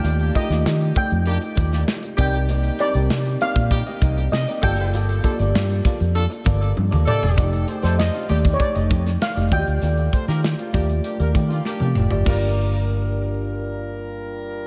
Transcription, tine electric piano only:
X:1
M:4/4
L:1/16
Q:1/4=98
K:Gm
V:1 name="Tine electric piano"
[A,EFGd] z [A,EFGe]4- [A,EFGe] z6 z [CEGBd]2- | [CEGBd] z [CEGBd]4- [CEGBd] z6 z [B,FGAd]2- | [B,FGAd] z [B,FGAd]4- [B,FGAd] z8 z | [A,EGd]4 z2 [A,EGd]4- [A,EGd] z3 [A,F^FGd]2- |
[A,F^FGd]4 z2 [A,=FGd]4- [A,FGd] z4 [A,FGd] | [B,FGd]16 |]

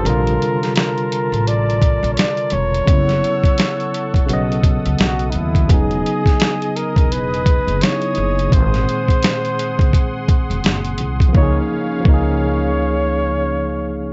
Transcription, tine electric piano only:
X:1
M:4/4
L:1/16
Q:"Swing 16ths" 1/4=85
K:Elyd
V:1 name="Tine electric piano"
[=A=c] z12 z3 | z16 | z16 | z16 |
z16 |]
V:2 name="Tine electric piano"
[^B,,=D,=G,^E]16 | [C,F,B,E]8 [C,F,B,d]8 | [C,F,B,D]12 [C,F,B,DE]4 | [A,,D,G,^B,]16 |
[^E,A,DG]2 z2 [E,A,DG]12 |]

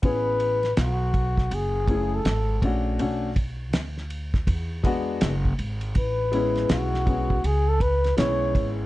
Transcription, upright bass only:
X:1
M:4/4
L:1/8
Q:"Swing 16ths" 1/4=81
K:A
V:1 name="Upright bass" clef=bass
A,,,2 B,,,2 F,,,2 G,,, _B,,, | B,,,2 D,,2 E,,2 F,,, G,,, | A,,,2 B,,,2 C,,2 B,,, G,,, |]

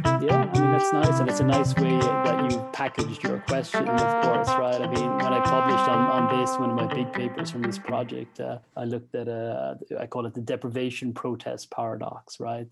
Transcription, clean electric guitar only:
X:1
M:4/4
L:1/16
Q:1/4=122
K:Cmix
V:1 name="Clean electric guitar" clef=bass
D,2 E, D,2 z3 D,2 G,2 E,2 G,2 | D,2 E, D,2 z3 D,2 G,2 E,2 G,2 | D,2 E, D,2 z2 E, D,2 G,2 E,2 G,2 | D,2 E, D,2 z2 E, D,2 G,2 E,2 G,2 |
B,,2 z12 z2 | z16 |]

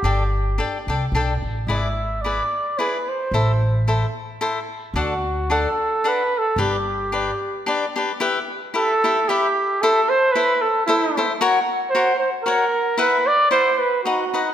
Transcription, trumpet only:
X:1
M:3/4
L:1/16
Q:"Swing" 1/4=111
K:G
V:1 name="Trumpet"
G4 z8 | e4 d4 B2 c2- | c4 z8 | F4 A4 B2 A2 |
G8 z4 | [K:Em] z4 A4 G4 | A2 c2 B2 A2 E3 z | z4 c2 c2 ^A4 |
B2 d2 c2 B2 F3 z |]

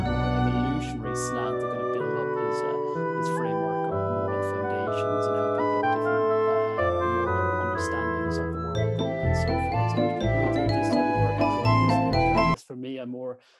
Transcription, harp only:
X:1
M:2/4
L:1/8
Q:1/4=125
K:Bm
V:1 name="Harp"
(3[B,,F] F, D (3F B, F, | B,, B, B B, | D, B, B B, | E, B, B B, |
G,, B, B B, | [K:Am] ^G,, D B D | A,, C A C | F,, [FA] ^F,, [^DA] |
E,, [EA] E,, [E^G] | (3A,, E, E (3A C E, | (3A,, A, F (3B D A, | (3^G,, ^G, E (3B D G, |
(3A,, E, E (3A C E, |]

